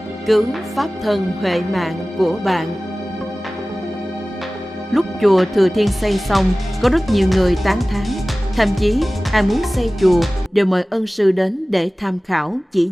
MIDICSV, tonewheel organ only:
0, 0, Header, 1, 2, 480
1, 0, Start_track
1, 0, Key_signature, -4, "minor"
1, 0, Tempo, 483871
1, 64, Time_signature, 4, 2, 24, 8
1, 10375, End_track
2, 0, Start_track
2, 0, Title_t, "Tonewheel organ"
2, 0, Program_c, 0, 16
2, 0, Note_on_c, 0, 41, 84
2, 0, Note_on_c, 0, 56, 78
2, 0, Note_on_c, 0, 60, 77
2, 0, Note_on_c, 0, 63, 76
2, 0, Note_on_c, 0, 67, 92
2, 5538, Note_off_c, 0, 41, 0
2, 5540, Note_off_c, 0, 56, 0
2, 5541, Note_off_c, 0, 60, 0
2, 5542, Note_off_c, 0, 63, 0
2, 5544, Note_off_c, 0, 67, 0
2, 5581, Note_on_c, 0, 41, 78
2, 5583, Note_on_c, 0, 56, 70
2, 5584, Note_on_c, 0, 60, 70
2, 5585, Note_on_c, 0, 63, 71
2, 5587, Note_on_c, 0, 67, 83
2, 5780, Note_off_c, 0, 41, 0
2, 5781, Note_off_c, 0, 56, 0
2, 5781, Note_off_c, 0, 60, 0
2, 5782, Note_off_c, 0, 63, 0
2, 5783, Note_off_c, 0, 67, 0
2, 5819, Note_on_c, 0, 56, 74
2, 5824, Note_on_c, 0, 63, 70
2, 5829, Note_on_c, 0, 67, 79
2, 6996, Note_off_c, 0, 56, 0
2, 6998, Note_off_c, 0, 63, 0
2, 7001, Note_off_c, 0, 67, 0
2, 7021, Note_on_c, 0, 56, 84
2, 7024, Note_on_c, 0, 63, 78
2, 7026, Note_on_c, 0, 67, 92
2, 7124, Note_off_c, 0, 56, 0
2, 7125, Note_off_c, 0, 63, 0
2, 7126, Note_off_c, 0, 67, 0
2, 7152, Note_on_c, 0, 56, 93
2, 7157, Note_on_c, 0, 63, 84
2, 7162, Note_on_c, 0, 67, 103
2, 7716, Note_off_c, 0, 56, 0
2, 7718, Note_off_c, 0, 63, 0
2, 7721, Note_off_c, 0, 67, 0
2, 7738, Note_on_c, 0, 56, 74
2, 7744, Note_on_c, 0, 63, 68
2, 7749, Note_on_c, 0, 67, 81
2, 8916, Note_off_c, 0, 56, 0
2, 8918, Note_off_c, 0, 63, 0
2, 8921, Note_off_c, 0, 67, 0
2, 8941, Note_on_c, 0, 56, 83
2, 8944, Note_on_c, 0, 63, 75
2, 8947, Note_on_c, 0, 67, 95
2, 9044, Note_off_c, 0, 56, 0
2, 9045, Note_off_c, 0, 63, 0
2, 9047, Note_off_c, 0, 67, 0
2, 9072, Note_on_c, 0, 56, 93
2, 9077, Note_on_c, 0, 63, 85
2, 9082, Note_on_c, 0, 67, 100
2, 9636, Note_off_c, 0, 56, 0
2, 9639, Note_off_c, 0, 63, 0
2, 9641, Note_off_c, 0, 67, 0
2, 9658, Note_on_c, 0, 56, 75
2, 9664, Note_on_c, 0, 63, 70
2, 9669, Note_on_c, 0, 67, 82
2, 10375, Note_off_c, 0, 56, 0
2, 10375, Note_off_c, 0, 63, 0
2, 10375, Note_off_c, 0, 67, 0
2, 10375, End_track
0, 0, End_of_file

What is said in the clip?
cứu pháp thân huệ mạng của bạn. Lúc chùa Thừa Thiên xây xong, có rất nhiều người tán thán, thậm chí ai muốn xây chùa đều mời ân sư đến để tham khảo, chỉ